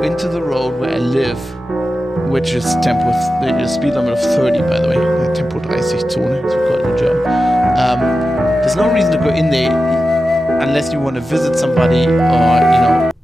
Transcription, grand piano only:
Already playing: B1
0.00 E3 E4 G4
0.83 E3 E4 G4
1.25 B1
1.68 F#3 D#4 F#4
2.16 E2
2.63 G3 B3 E4
3.47 G3 B3 E4
4.22 G3 B3 E4
4.59 E2
4.95 F#3 A3 F#4
5.68 F#3 A3 F#4
6.43 F#3 A3 F#4
6.84 B1
7.25 F#3 B3 D#4
7.63 C2
8.01 E3 B3 G4
8.38 B1
8.77 F#3 B3 A4
9.20 E2
9.64 E3 B3 G4
10.48 E3 B3 G4
11.32 E3 B3 G4
11.77 E2
12.07 E3
12.34 B3
12.62 G4
12.88 E4

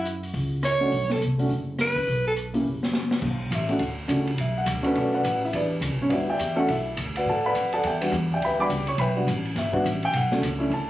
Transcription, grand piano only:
0.81 A3 C#4 D4 F#4
1.38 A3 C#4 D4 F#4
2.54 A#3 C#4 E4 G4
3.54 E5
3.69 A3 C#4 D4 F#4 F#5
4.08 A3 C#4 D4 F#4
4.40 E5
4.58 F#5
4.83 A3 B3 C#4 D4 F#4 B4
4.98 D4 A4 B4 D5
5.14 F#4 B4 D5 F#5
5.45 E4 E5
5.55 D4 G4 B4 D5
6.02 C#4 C#5
6.09 G3 B3 D4 F#4 E5
6.13 E4 G4 B4
6.30 G4 D5 E5 G5
6.56 A3 C#4 D4 F#4 A4 F#5
6.70 E4 E5
7.17 F#4 B4 D5 F#5
7.29 A4 D5 F#5 A5
7.46 B4 D5 F#5 B5
7.73 A4 D5 F#5 A5
7.87 G4 D5 E5 G5
8.01 G3 B3 D4 F#4
8.34 G4 D5 E5 G5
8.45 B4 E5 G5 B5
8.59 G3 B3 D4 F#4 D5 G5 B5 D6
8.88 C#5 C#6
8.99 B4 E5 G5 B5
9.16 G3 B3 D4 F#4
9.58 E5
9.72 G3 B3 D4 F#4
10.05 G5
10.16 F#5
10.31 A3 C#4 D4 F#4
10.59 A3 C#4 D4 E4
10.73 A5

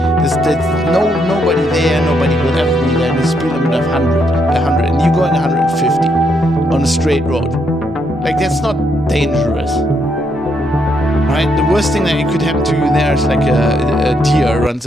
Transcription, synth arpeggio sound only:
0.04 E2
0.18 E3
0.31 D3
0.45 E3
0.59 E2
0.73 E2
0.87 E3
1.01 D3
1.15 E3
1.29 E2
1.43 E2
1.57 E3
1.71 D3
1.84 E3
1.98 E2
2.12 E2
2.26 E3
2.40 D3
2.54 E3
2.68 E2
2.82 E2
2.96 E3
3.10 D3
3.23 E3
3.37 E2
3.51 E2
3.65 E3
3.79 D3
3.93 E3
4.07 E2
4.21 E2
4.34 E3
4.48 D3
4.62 E3
4.76 E2
4.90 E2
5.04 E3
5.18 D3
5.32 E3
5.45 E2
5.59 E2
5.73 E3
5.87 D3
6.01 E3
6.15 E2
6.29 E2
6.43 E3
6.56 D3
6.70 E3
6.84 E2
6.98 E2
7.12 E3
7.26 E2
7.40 B2
7.54 D3
7.68 E3
7.81 A2
7.95 D3
8.09 D2
8.23 D2
8.37 D2
8.51 C#3
8.65 D3
8.79 D2
8.93 D2
9.07 D2
9.20 C#3
9.34 D3
9.48 D2
9.62 D2
9.76 D2
9.90 C#3
10.04 D3
10.18 D2
10.32 D2
10.45 D2
10.59 C#3
10.73 D3
10.87 D2
11.01 D2
11.15 D2
11.29 C#3
11.43 D3
11.57 D2
11.70 D2
11.84 D2
11.98 C#3
12.12 D3
12.26 D2
12.40 D2
12.54 D2
12.68 C#3
12.82 D3
12.96 D2
13.10 D2
13.23 D2
13.37 C#3
13.51 D3
13.65 D2
13.79 D2
13.93 D2
14.07 C#3
14.20 D3
14.34 D2
14.48 D2
14.62 D2

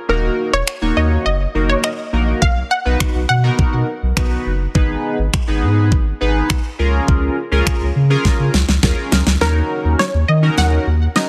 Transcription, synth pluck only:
0.09 A#4
0.54 C#5
0.97 D#5
1.26 D#5
1.70 C#5
1.84 D#5
2.42 F5
2.71 F#5
3.29 F#5
9.41 A#4
9.99 C#5
10.28 D#5
10.58 F#5
11.16 D#5

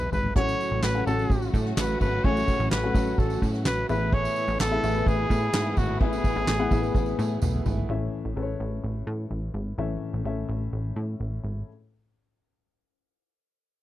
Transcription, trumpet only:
Already playing: B4
0.13 B4
0.36 C#5
0.83 B4
1.07 A4
1.77 B4
2.01 B4
2.24 C#5
2.71 B4
3.18 A4
3.66 B4
3.89 B4
4.13 C#5
4.60 A4
5.08 G#4
5.77 F#4
6.01 G#4

